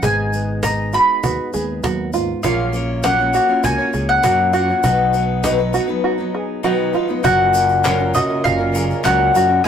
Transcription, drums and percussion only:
0.03 cajon bass, shaker
0.33 shaker
0.63 cajon bass, cajon slap, shaker
0.93 shaker
1.23 cajon bass, shaker
1.53 shaker
1.83 cajon bass, cajon slap, shaker
2.13 shaker
2.43 cajon bass, shaker
2.73 shaker
3.03 cajon bass, cajon slap, shaker
3.33 shaker
3.64 cajon bass, shaker
3.93 shaker
4.23 cajon bass, cajon slap, shaker
4.53 shaker
4.83 cajon bass, shaker
5.13 shaker
5.43 cajon bass, cajon slap, shaker
5.73 shaker
7.24 cajon bass, shaker
7.54 shaker
7.69 shaker
7.84 cajon slap, clap, shaker
8.14 cajon bass, shaker
8.45 cajon bass, shaker
8.75 shaker
8.90 shaker
9.05 cajon slap, clap, shaker
9.35 shaker

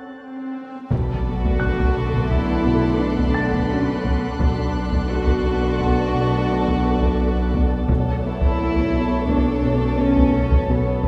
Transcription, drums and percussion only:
0.91 taiko
1.44 taiko
1.61 taiko low-mid
1.79 taiko
2.14 taiko low-mid
2.31 taiko
3.18 taiko
3.53 taiko
4.05 taiko
4.40 taiko
4.92 taiko
5.27 taiko
5.80 taiko
6.67 taiko
7.02 taiko
7.54 taiko
7.89 taiko
8.41 taiko
8.76 taiko
9.29 taiko
10.16 taiko
10.51 taiko
11.03 taiko

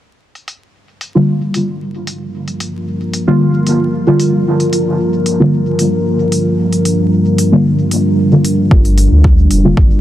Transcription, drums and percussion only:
0.35 open hi-hat
0.48 open hi-hat
1.01 open hi-hat
1.54 open hi-hat
2.07 open hi-hat
2.48 open hi-hat
2.60 open hi-hat
3.13 open hi-hat
3.67 open hi-hat
4.20 open hi-hat
4.60 open hi-hat
4.73 open hi-hat
5.26 open hi-hat
5.79 open hi-hat
6.32 open hi-hat
6.72 open hi-hat
6.85 open hi-hat
7.38 open hi-hat
7.91 open hi-hat
8.45 open hi-hat
8.71 kick
8.85 open hi-hat
8.98 open hi-hat
9.24 kick
9.51 open hi-hat
9.77 kick

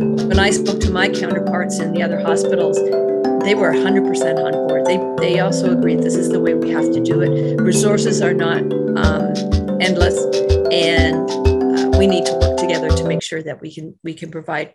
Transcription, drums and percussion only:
0.18 shekere
0.33 shekere
0.66 shekere
0.83 shekere
1.15 shekere
9.04 shekere
9.36 shekere
9.52 shekere
9.85 shekere
10.01 shekere
10.33 shekere
10.50 shekere
10.82 shekere
10.98 shekere
11.30 shekere
11.45 shekere
11.77 shekere
11.93 shekere
12.25 shekere
12.42 shekere
12.74 shekere
12.90 shekere

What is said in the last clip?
when I spoke to my counterparts in the other hospitals, they were 100% on board. They they also agreed this is the way we have to do it. Resources are not um, endless, and uh, we need to work together to make sure that we can we can provide